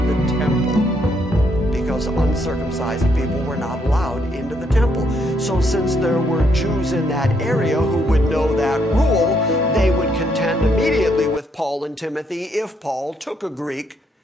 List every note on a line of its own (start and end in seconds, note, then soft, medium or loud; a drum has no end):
0.00 0.38 B1 medium
0.00 0.48 D3 medium
0.00 1.32 D3 medium
0.00 1.04 F#3 medium
0.00 1.31 B3 medium
0.00 1.02 F#4 medium
0.00 0.72 A4 medium
0.00 0.20 B4 soft
0.00 1.32 B4 medium
0.00 1.32 D5 medium
0.00 0.20 F#5 soft
0.18 0.30 F#3 medium
0.18 0.30 D4 medium
0.18 0.46 F#4 soft
0.18 0.46 D5 soft
0.18 0.45 B5 soft
0.18 taiko mid medium
0.47 1.22 B1 medium
0.47 0.64 B3 medium
0.47 1.28 D4 medium
0.47 0.77 B4 soft
0.47 0.73 B5 medium
0.47 taiko mid medium
0.75 0.93 F#4 medium
0.75 1.04 F#4 soft
0.75 1.04 D5 soft
0.75 1.04 A5 medium
0.75 taiko high medium
1.03 1.14 F#3 soft
1.03 1.15 D4 soft
1.03 1.21 B4 medium
1.03 1.32 B4 soft
1.03 1.32 B5 medium
1.03 taiko low medium
1.31 4.66 E2 medium
1.31 1.49 E3 medium
1.31 4.67 E3 medium
1.31 4.66 B3 medium
1.31 4.66 G4 soft
1.31 2.17 A4 medium
1.31 4.67 B4 medium
1.31 4.66 E5 soft
1.31 4.66 E5 medium
1.31 taiko medium
1.31 sub drop medium
1.61 1.78 G3 medium
1.89 2.06 G3 medium
2.16 2.34 E3 medium
2.16 3.81 B3 soft
2.16 3.02 G4 medium
2.16 3.81 B4 soft
2.16 taiko medium
2.45 2.62 B3 soft
2.73 2.90 B3 medium
3.01 3.18 E3 medium
3.01 3.86 E4 medium
3.01 taiko medium
3.29 3.46 G3 medium
3.57 3.74 G3 medium
3.85 4.02 E3 medium
3.85 4.14 E4 medium
3.85 taiko medium
4.14 4.31 B3 medium
4.42 4.59 B3 medium
4.70 4.87 C3 medium
4.70 8.08 C3 medium
4.70 8.05 E3 medium
4.70 6.36 A3 soft
4.70 8.05 C4 medium
4.70 8.06 E4 medium
4.70 8.05 E4 soft
4.70 5.50 G4 medium
4.70 6.36 A4 soft
4.70 8.09 C5 medium
4.70 8.04 E5 soft
4.70 8.05 E5 medium
4.70 taiko medium
4.98 5.15 E3 medium
5.27 5.43 E3 medium
5.55 5.72 C3 medium
5.55 6.38 F#4 medium
5.55 taiko medium
5.83 6.00 G3 soft
6.11 6.28 G3 medium
6.40 6.56 C3 medium
6.40 7.23 E4 medium
6.40 8.05 D5 soft
6.40 taiko medium
6.68 6.85 E3 medium
6.96 7.13 E3 medium
7.24 7.41 C3 medium
7.24 8.09 G4 medium
7.24 taiko low-mid medium
7.52 7.69 G3 medium
7.52 taiko mid medium
7.80 7.97 G3 medium
7.80 taiko low medium
8.07 11.37 A2 medium
8.07 11.37 E3 medium
8.07 8.25 A3 medium
8.07 11.37 C#4 medium
8.07 11.37 E4 medium
8.07 8.92 A4 medium
8.07 11.37 C#5 medium
8.07 11.37 E5 medium
8.07 11.37 A5 medium
8.07 taiko medium
8.36 8.53 C#4 medium
8.36 10.02 E4 soft
8.36 10.02 E5 medium
8.65 8.82 C#4 medium
8.92 9.09 A3 medium
8.92 9.77 E5 loud
8.92 taiko medium
9.21 9.38 E4 medium
9.49 11.14 B3 soft
9.49 9.66 E4 medium
9.49 11.14 B4 medium
9.77 9.94 A3 medium
9.77 10.62 C#5 medium
9.77 taiko medium
10.05 10.22 C#4 medium
10.34 10.51 C#4 medium
10.61 10.79 A3 medium
10.61 11.37 A4 loud
10.61 taiko medium
10.90 11.07 E4 medium
11.18 11.35 E4 medium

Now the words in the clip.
the temple because uncircumcised people were not allowed into the temple. So, since there were Jews in that area who would know that rule, they would contend immediately with Paul and Timothy if Paul took a Greek